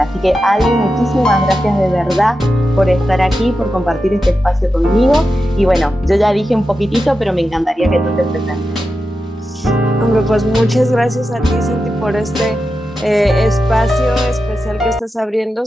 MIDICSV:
0, 0, Header, 1, 5, 480
1, 0, Start_track
1, 0, Tempo, 903614
1, 319, Time_signature, 4, 2, 24, 8
1, 7964, End_track
2, 0, Start_track
2, 0, Title_t, "Grand piano"
2, 0, Program_c, 0, 0
2, 0, Control_c, 0, 64, 127
2, 0, Note_on_c, 0, 51, 52
2, 0, Note_on_c, 0, 58, 38
2, 0, Note_on_c, 0, 60, 56
2, 0, Note_on_c, 0, 62, 49
2, 0, Note_on_c, 0, 63, 55
2, 0, Note_on_c, 0, 70, 51
2, 0, Note_on_c, 0, 74, 74
2, 0, Note_on_c, 0, 77, 86
2, 153, Note_off_c, 0, 77, 0
2, 185, Note_on_c, 0, 79, 84
2, 310, Note_off_c, 0, 70, 0
2, 315, Note_off_c, 0, 51, 0
2, 316, Note_off_c, 0, 58, 0
2, 319, Note_off_c, 0, 60, 0
2, 320, Note_off_c, 0, 63, 0
2, 322, Note_on_c, 0, 50, 51
2, 324, Note_off_c, 0, 62, 0
2, 324, Note_on_c, 0, 58, 45
2, 326, Note_off_c, 0, 74, 0
2, 326, Control_c, 0, 64, 0
2, 328, Note_on_c, 0, 60, 50
2, 329, Note_on_c, 0, 66, 49
2, 333, Note_off_c, 0, 79, 0
2, 339, Note_on_c, 0, 82, 92
2, 347, Note_on_c, 0, 78, 61
2, 407, Control_c, 0, 64, 127
2, 632, Note_off_c, 0, 82, 0
2, 662, Note_off_c, 0, 78, 0
2, 665, Note_on_c, 0, 84, 92
2, 670, Note_on_c, 0, 78, 64
2, 1265, Note_off_c, 0, 60, 0
2, 1273, Note_on_c, 0, 60, 44
2, 1279, Note_on_c, 0, 62, 36
2, 1287, Note_on_c, 0, 68, 47
2, 1589, Note_off_c, 0, 68, 0
2, 1593, Note_off_c, 0, 84, 0
2, 1595, Note_off_c, 0, 78, 0
2, 1597, Note_on_c, 0, 68, 38
2, 1761, Note_on_c, 0, 70, 40
2, 1851, Note_off_c, 0, 68, 0
2, 1918, Note_on_c, 0, 72, 44
2, 2070, Note_off_c, 0, 70, 0
2, 2076, Note_on_c, 0, 74, 44
2, 2173, Note_off_c, 0, 72, 0
2, 2245, Note_off_c, 0, 60, 0
2, 2247, Note_off_c, 0, 50, 0
2, 2248, Note_off_c, 0, 62, 0
2, 2249, Note_off_c, 0, 58, 0
2, 2251, Note_off_c, 0, 66, 0
2, 2254, Control_c, 0, 64, 0
2, 2333, Note_off_c, 0, 74, 0
2, 2361, Control_c, 0, 64, 127
2, 2570, Note_on_c, 0, 53, 47
2, 2572, Note_on_c, 0, 58, 41
2, 2574, Note_on_c, 0, 60, 41
2, 2575, Note_on_c, 0, 69, 52
2, 4141, Note_on_c, 0, 51, 49
2, 4164, Note_on_c, 0, 56, 45
2, 4165, Note_off_c, 0, 53, 0
2, 4166, Note_off_c, 0, 58, 0
2, 4167, Note_off_c, 0, 60, 0
2, 4167, Note_off_c, 0, 69, 0
2, 4174, Control_c, 0, 64, 0
2, 4181, Note_on_c, 0, 58, 41
2, 4200, Note_on_c, 0, 67, 49
2, 4254, Control_c, 0, 64, 127
2, 5107, Note_off_c, 0, 51, 0
2, 5119, Note_off_c, 0, 56, 0
2, 5124, Note_on_c, 0, 50, 55
2, 5127, Note_off_c, 0, 58, 0
2, 5127, Control_c, 0, 64, 0
2, 5128, Note_off_c, 0, 67, 0
2, 5130, Note_on_c, 0, 56, 54
2, 5132, Note_on_c, 0, 60, 53
2, 5136, Note_on_c, 0, 67, 66
2, 5218, Control_c, 0, 64, 127
2, 6043, Note_off_c, 0, 50, 0
2, 6051, Note_on_c, 0, 50, 52
2, 6073, Note_on_c, 0, 55, 46
2, 6079, Note_off_c, 0, 60, 0
2, 6080, Note_off_c, 0, 56, 0
2, 6083, Note_off_c, 0, 67, 0
2, 6083, Control_c, 0, 64, 0
2, 6087, Note_on_c, 0, 60, 51
2, 6108, Note_on_c, 0, 65, 63
2, 6183, Control_c, 0, 64, 127
2, 6583, Note_on_c, 0, 72, 65
2, 7028, Note_off_c, 0, 72, 0
2, 7060, Note_on_c, 0, 74, 72
2, 7066, Note_on_c, 0, 67, 57
2, 7305, Note_off_c, 0, 74, 0
2, 7331, Note_on_c, 0, 74, 64
2, 7372, Note_off_c, 0, 74, 0
2, 7381, Note_on_c, 0, 75, 94
2, 7862, Note_on_c, 0, 77, 89
2, 7869, Note_off_c, 0, 75, 0
2, 7870, Note_on_c, 0, 70, 63
2, 7964, Note_off_c, 0, 50, 0
2, 7964, Note_off_c, 0, 55, 0
2, 7964, Note_off_c, 0, 60, 0
2, 7964, Note_off_c, 0, 65, 0
2, 7964, Note_off_c, 0, 67, 0
2, 7964, Note_off_c, 0, 70, 0
2, 7964, Note_off_c, 0, 77, 0
2, 7964, End_track
3, 0, Start_track
3, 0, Title_t, "Upright bass"
3, 0, Program_c, 1, 32
3, 0, Note_on_c, 1, 31, 72
3, 145, Note_off_c, 1, 31, 0
3, 315, Note_on_c, 1, 38, 77
3, 1252, Note_off_c, 1, 38, 0
3, 1274, Note_on_c, 1, 34, 72
3, 1737, Note_off_c, 1, 34, 0
3, 1756, Note_on_c, 1, 32, 50
3, 2223, Note_off_c, 1, 32, 0
3, 2243, Note_on_c, 1, 31, 65
3, 2707, Note_off_c, 1, 31, 0
3, 2727, Note_on_c, 1, 29, 67
3, 3188, Note_off_c, 1, 29, 0
3, 3204, Note_on_c, 1, 38, 69
3, 3990, Note_off_c, 1, 38, 0
3, 4167, Note_on_c, 1, 41, 76
3, 5099, Note_off_c, 1, 41, 0
3, 5120, Note_on_c, 1, 34, 61
3, 5575, Note_off_c, 1, 34, 0
3, 5597, Note_on_c, 1, 46, 55
3, 6054, Note_off_c, 1, 46, 0
3, 6071, Note_on_c, 1, 39, 76
3, 7012, Note_off_c, 1, 39, 0
3, 7038, Note_on_c, 1, 34, 77
3, 7964, Note_off_c, 1, 34, 0
3, 7964, End_track
4, 0, Start_track
4, 0, Title_t, "Muted upright bass strokes"
4, 167, Note_on_c, 9, 29, 36
4, 220, Note_off_c, 9, 29, 0
4, 4012, Note_on_c, 9, 29, 35
4, 4065, Note_off_c, 9, 29, 0
4, 7964, End_track
5, 0, Start_track
5, 0, Title_t, "Drums"
5, 320, Note_on_c, 9, 25, 35
5, 320, Note_on_c, 9, 38, 29
5, 373, Note_off_c, 9, 38, 0
5, 797, Note_on_c, 9, 38, 43
5, 797, Note_on_c, 9, 44, 58
5, 850, Note_off_c, 9, 38, 0
5, 850, Note_off_c, 9, 44, 0
5, 1115, Note_on_c, 9, 38, 28
5, 1168, Note_off_c, 9, 38, 0
5, 1275, Note_off_c, 9, 25, 0
5, 1275, Note_on_c, 9, 25, 32
5, 1275, Note_on_c, 9, 38, 27
5, 1328, Note_off_c, 9, 38, 0
5, 1759, Note_on_c, 9, 38, 47
5, 1759, Note_on_c, 9, 44, 59
5, 1813, Note_off_c, 9, 38, 0
5, 1813, Note_off_c, 9, 44, 0
5, 2243, Note_off_c, 9, 25, 0
5, 2243, Note_on_c, 9, 25, 31
5, 2243, Note_on_c, 9, 38, 28
5, 2297, Note_off_c, 9, 38, 0
5, 2728, Note_on_c, 9, 38, 49
5, 2728, Note_on_c, 9, 44, 55
5, 2781, Note_off_c, 9, 38, 0
5, 2781, Note_off_c, 9, 44, 0
5, 3053, Note_on_c, 9, 38, 29
5, 3106, Note_off_c, 9, 38, 0
5, 3214, Note_off_c, 9, 25, 0
5, 3214, Note_on_c, 9, 25, 37
5, 3689, Note_on_c, 9, 38, 43
5, 3689, Note_on_c, 9, 44, 51
5, 3742, Note_off_c, 9, 38, 0
5, 3742, Note_off_c, 9, 44, 0
5, 4171, Note_off_c, 9, 25, 0
5, 4171, Note_on_c, 9, 25, 34
5, 4651, Note_on_c, 9, 38, 45
5, 4651, Note_on_c, 9, 44, 60
5, 4704, Note_off_c, 9, 38, 0
5, 4704, Note_off_c, 9, 44, 0
5, 5123, Note_off_c, 9, 25, 0
5, 5123, Note_on_c, 9, 25, 31
5, 5602, Note_on_c, 9, 38, 47
5, 5602, Note_on_c, 9, 44, 58
5, 5655, Note_off_c, 9, 38, 0
5, 5655, Note_off_c, 9, 44, 0
5, 6079, Note_off_c, 9, 25, 0
5, 6079, Note_on_c, 9, 25, 36
5, 6079, Note_on_c, 9, 38, 29
5, 6132, Note_off_c, 9, 38, 0
5, 6561, Note_on_c, 9, 38, 47
5, 6561, Note_on_c, 9, 44, 57
5, 6614, Note_off_c, 9, 38, 0
5, 6614, Note_off_c, 9, 44, 0
5, 6883, Note_on_c, 9, 38, 28
5, 6937, Note_off_c, 9, 38, 0
5, 7042, Note_off_c, 9, 25, 0
5, 7042, Note_on_c, 9, 25, 39
5, 7522, Note_on_c, 9, 38, 47
5, 7522, Note_on_c, 9, 44, 63
5, 7575, Note_off_c, 9, 38, 0
5, 7575, Note_off_c, 9, 44, 0
5, 7964, Note_off_c, 9, 25, 0
5, 7964, End_track
0, 0, End_of_file